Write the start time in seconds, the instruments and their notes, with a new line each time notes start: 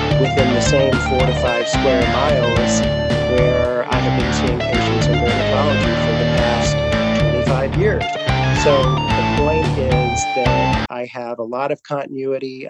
Already playing: overdriven electric guitar D2, string section D3 D4 A4, lead electric guitar A4
0.10 picked electric bass D1, distorted electric guitar D2, lead electric guitar D5, kick
0.25 lead electric guitar F5
0.38 picked electric bass A1, distorted electric guitar A2, lead electric guitar F5, kick, china
0.52 lead electric guitar D5
0.66 picked electric bass D1, distorted electric guitar D2, lead electric guitar C5, kick
0.79 lead electric guitar D#5
0.93 picked electric bass D1, distorted electric guitar D2, lead electric guitar F5, snare, china
1.06 lead electric guitar G5
1.19 picked electric bass D1, distorted electric guitar D2, lead electric guitar F5, kick
1.28 lead electric guitar D#5
1.37 lead electric guitar D5
1.46 lead electric guitar C5, china
1.61 lead electric guitar D#5
1.74 picked electric bass C2, distorted electric guitar C3, lead electric guitar G5, kick
1.88 lead electric guitar E5
2.02 picked electric bass D1, distorted electric guitar D2, lead electric guitar F5, kick, china
2.16 lead electric guitar D#5
2.28 picked electric bass D1, distorted electric guitar D2, lead electric guitar D5, kick
2.43 lead electric guitar C5
2.56 picked electric bass A1, distorted electric guitar A2, lead electric guitar D5, kick, china
2.83 picked electric bass D1, distorted electric guitar D2, kick
3.10 picked electric bass D1, distorted electric guitar D2, snare, china
3.37 picked electric bass D1, distorted electric guitar D2, kick
3.64 china
3.92 picked electric bass C2, distorted electric guitar C3, kick
4.20 picked electric bass D1, distorted electric guitar D2, kick, china
4.47 picked electric bass D1, distorted electric guitar D2, kick
4.60 lead electric guitar E5
4.73 picked electric bass A1, distorted electric guitar A2, lead electric guitar F5, kick, china
4.87 lead electric guitar A4
5.00 picked electric bass D1, distorted electric guitar D2, lead electric guitar D5, kick
5.14 lead electric guitar F5
5.27 picked electric bass G#1, distorted electric guitar G#2, lead electric guitar F5, snare, china
5.42 lead electric guitar D#5
5.56 lead electric guitar D5
5.69 lead electric guitar C5
5.82 picked electric bass D#1, distorted electric guitar D#2, lead electric guitar D5, kick, china
6.37 picked electric bass D1, distorted electric guitar D2, kick, china, crash
6.65 picked electric bass D1, distorted electric guitar D2, kick
6.92 picked electric bass A1, distorted electric guitar A2, kick, china
7.19 picked electric bass D1, distorted electric guitar D2, kick
7.47 picked electric bass D1, distorted electric guitar D2, snare, china
7.72 picked electric bass D1, distorted electric guitar D2, kick
8.01 lead electric guitar F5, china
8.16 lead electric guitar D#5
8.27 picked electric bass C2, distorted electric guitar C3, lead electric guitar G5, kick
8.43 lead electric guitar G#5
8.54 picked electric bass D1, distorted electric guitar D2, lead electric guitar A5, kick, china
8.70 lead electric guitar C6
8.82 picked electric bass D1, distorted electric guitar D2, lead electric guitar D6, kick
8.98 lead electric guitar A#5
9.08 picked electric bass A1, distorted electric guitar A2, lead electric guitar A5, kick, china
9.36 picked electric bass D1, distorted electric guitar D2, kick
9.62 picked electric bass D1, distorted electric guitar D2, snare, china
9.90 picked electric bass D1, distorted electric guitar D2, lead electric guitar G5, kick
10.19 china
10.46 picked electric bass C2, distorted electric guitar C3, lead electric guitar A5, kick
10.72 picked electric bass D1, distorted electric guitar D2, kick, china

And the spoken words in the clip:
within the same four to five square miles where I have been seeing patients in dermatology for the past 25 years. So the point is that I have a lot of continuity.